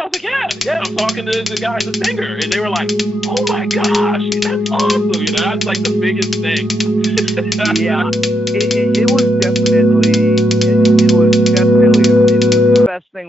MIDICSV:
0, 0, Header, 1, 3, 480
1, 0, Start_track
1, 0, Key_signature, 3, "minor"
1, 0, Tempo, 476190
1, 139, Time_signature, 4, 2, 24, 8
1, 12964, End_track
2, 0, Start_track
2, 0, Title_t, "Analog synth pad"
2, 0, Program_c, 0, 89
2, 138, Note_on_c, 0, 57, 76
2, 139, Note_on_c, 0, 66, 72
2, 139, Note_on_c, 0, 68, 87
2, 7806, Note_off_c, 0, 68, 0
2, 7819, Note_on_c, 0, 71, 89
2, 12964, Note_off_c, 0, 57, 0
2, 12964, Note_off_c, 0, 66, 0
2, 12964, Note_off_c, 0, 71, 0
2, 12964, End_track
3, 0, Start_track
3, 0, Title_t, "Drums"
3, 138, Note_on_c, 9, 42, 62
3, 239, Note_off_c, 9, 42, 0
3, 513, Note_on_c, 9, 42, 51
3, 614, Note_off_c, 9, 42, 0
3, 617, Note_on_c, 9, 42, 64
3, 718, Note_off_c, 9, 42, 0
3, 858, Note_on_c, 9, 42, 36
3, 959, Note_off_c, 9, 42, 0
3, 994, Note_on_c, 9, 42, 51
3, 1095, Note_off_c, 9, 42, 0
3, 1098, Note_on_c, 9, 42, 65
3, 1199, Note_off_c, 9, 42, 0
3, 1339, Note_on_c, 9, 42, 37
3, 1440, Note_off_c, 9, 42, 0
3, 1475, Note_on_c, 9, 42, 53
3, 1576, Note_off_c, 9, 42, 0
3, 1579, Note_on_c, 9, 42, 60
3, 1680, Note_off_c, 9, 42, 0
3, 1819, Note_on_c, 9, 42, 63
3, 1920, Note_off_c, 9, 42, 0
3, 1955, Note_on_c, 9, 42, 50
3, 2056, Note_off_c, 9, 42, 0
3, 2060, Note_on_c, 9, 42, 60
3, 2161, Note_off_c, 9, 42, 0
3, 2436, Note_on_c, 9, 42, 50
3, 2537, Note_off_c, 9, 42, 0
3, 2540, Note_on_c, 9, 42, 64
3, 2641, Note_off_c, 9, 42, 0
3, 2780, Note_on_c, 9, 42, 34
3, 2881, Note_off_c, 9, 42, 0
3, 2915, Note_on_c, 9, 42, 49
3, 3016, Note_off_c, 9, 42, 0
3, 3019, Note_on_c, 9, 42, 62
3, 3120, Note_off_c, 9, 42, 0
3, 3258, Note_on_c, 9, 42, 36
3, 3359, Note_off_c, 9, 42, 0
3, 3395, Note_on_c, 9, 42, 55
3, 3496, Note_off_c, 9, 42, 0
3, 3498, Note_on_c, 9, 42, 57
3, 3599, Note_off_c, 9, 42, 0
3, 3739, Note_on_c, 9, 42, 59
3, 3839, Note_off_c, 9, 42, 0
3, 3874, Note_on_c, 9, 42, 49
3, 3975, Note_off_c, 9, 42, 0
3, 3978, Note_on_c, 9, 42, 62
3, 4079, Note_off_c, 9, 42, 0
3, 4354, Note_on_c, 9, 42, 48
3, 4455, Note_off_c, 9, 42, 0
3, 4458, Note_on_c, 9, 42, 65
3, 4559, Note_off_c, 9, 42, 0
3, 4698, Note_on_c, 9, 42, 32
3, 4799, Note_off_c, 9, 42, 0
3, 4834, Note_on_c, 9, 42, 48
3, 4935, Note_off_c, 9, 42, 0
3, 4938, Note_on_c, 9, 42, 59
3, 5039, Note_off_c, 9, 42, 0
3, 5178, Note_on_c, 9, 42, 36
3, 5279, Note_off_c, 9, 42, 0
3, 5314, Note_on_c, 9, 42, 53
3, 5415, Note_off_c, 9, 42, 0
3, 5419, Note_on_c, 9, 42, 59
3, 5519, Note_off_c, 9, 42, 0
3, 5658, Note_on_c, 9, 42, 57
3, 5759, Note_off_c, 9, 42, 0
3, 5794, Note_on_c, 9, 42, 47
3, 5895, Note_off_c, 9, 42, 0
3, 5898, Note_on_c, 9, 42, 57
3, 5999, Note_off_c, 9, 42, 0
3, 6273, Note_on_c, 9, 42, 48
3, 6374, Note_off_c, 9, 42, 0
3, 6378, Note_on_c, 9, 42, 61
3, 6478, Note_off_c, 9, 42, 0
3, 6619, Note_on_c, 9, 42, 32
3, 6719, Note_off_c, 9, 42, 0
3, 6754, Note_on_c, 9, 42, 47
3, 6855, Note_off_c, 9, 42, 0
3, 6858, Note_on_c, 9, 42, 57
3, 6959, Note_off_c, 9, 42, 0
3, 7099, Note_on_c, 9, 42, 35
3, 7199, Note_off_c, 9, 42, 0
3, 7234, Note_on_c, 9, 42, 50
3, 7335, Note_off_c, 9, 42, 0
3, 7339, Note_on_c, 9, 42, 56
3, 7440, Note_off_c, 9, 42, 0
3, 7580, Note_on_c, 9, 42, 58
3, 7680, Note_off_c, 9, 42, 0
3, 7715, Note_on_c, 9, 42, 47
3, 7816, Note_off_c, 9, 42, 0
3, 7820, Note_on_c, 9, 42, 58
3, 7920, Note_off_c, 9, 42, 0
3, 8195, Note_on_c, 9, 42, 47
3, 8296, Note_off_c, 9, 42, 0
3, 8300, Note_on_c, 9, 42, 62
3, 8401, Note_off_c, 9, 42, 0
3, 8539, Note_on_c, 9, 42, 34
3, 8640, Note_off_c, 9, 42, 0
3, 8675, Note_on_c, 9, 42, 46
3, 8776, Note_off_c, 9, 42, 0
3, 8779, Note_on_c, 9, 42, 58
3, 8880, Note_off_c, 9, 42, 0
3, 9019, Note_on_c, 9, 42, 34
3, 9120, Note_off_c, 9, 42, 0
3, 9154, Note_on_c, 9, 42, 51
3, 9255, Note_off_c, 9, 42, 0
3, 9259, Note_on_c, 9, 42, 54
3, 9360, Note_off_c, 9, 42, 0
3, 9499, Note_on_c, 9, 42, 58
3, 9600, Note_off_c, 9, 42, 0
3, 9635, Note_on_c, 9, 42, 47
3, 9736, Note_off_c, 9, 42, 0
3, 9739, Note_on_c, 9, 42, 60
3, 9840, Note_off_c, 9, 42, 0
3, 10114, Note_on_c, 9, 42, 51
3, 10215, Note_off_c, 9, 42, 0
3, 10219, Note_on_c, 9, 42, 62
3, 10320, Note_off_c, 9, 42, 0
3, 10459, Note_on_c, 9, 42, 34
3, 10560, Note_off_c, 9, 42, 0
3, 10595, Note_on_c, 9, 42, 49
3, 10696, Note_off_c, 9, 42, 0
3, 10699, Note_on_c, 9, 42, 61
3, 10800, Note_off_c, 9, 42, 0
3, 10940, Note_on_c, 9, 42, 37
3, 11040, Note_off_c, 9, 42, 0
3, 11075, Note_on_c, 9, 42, 51
3, 11176, Note_off_c, 9, 42, 0
3, 11179, Note_on_c, 9, 42, 59
3, 11280, Note_off_c, 9, 42, 0
3, 11419, Note_on_c, 9, 42, 60
3, 11520, Note_off_c, 9, 42, 0
3, 11555, Note_on_c, 9, 42, 47
3, 11656, Note_off_c, 9, 42, 0
3, 11659, Note_on_c, 9, 42, 61
3, 11760, Note_off_c, 9, 42, 0
3, 12035, Note_on_c, 9, 42, 52
3, 12136, Note_off_c, 9, 42, 0
3, 12139, Note_on_c, 9, 42, 67
3, 12240, Note_off_c, 9, 42, 0
3, 12380, Note_on_c, 9, 42, 36
3, 12481, Note_off_c, 9, 42, 0
3, 12516, Note_on_c, 9, 42, 52
3, 12616, Note_off_c, 9, 42, 0
3, 12619, Note_on_c, 9, 42, 63
3, 12720, Note_off_c, 9, 42, 0
3, 12859, Note_on_c, 9, 42, 37
3, 12960, Note_off_c, 9, 42, 0
3, 12964, End_track
0, 0, End_of_file